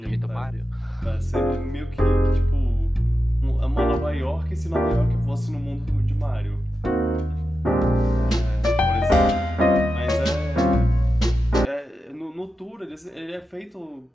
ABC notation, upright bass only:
X:1
M:4/4
L:1/8
Q:"Swing" 1/4=124
K:Bbmix
V:1 name="Upright bass" clef=bass
B,,,4 F,,,4 | F,,,4 B,,,4 | E,,4 B,,,4 | A,,,4 E,,4 |
B,,,4 F,,,2 =E,,2 | E,,4 B,,,4 |]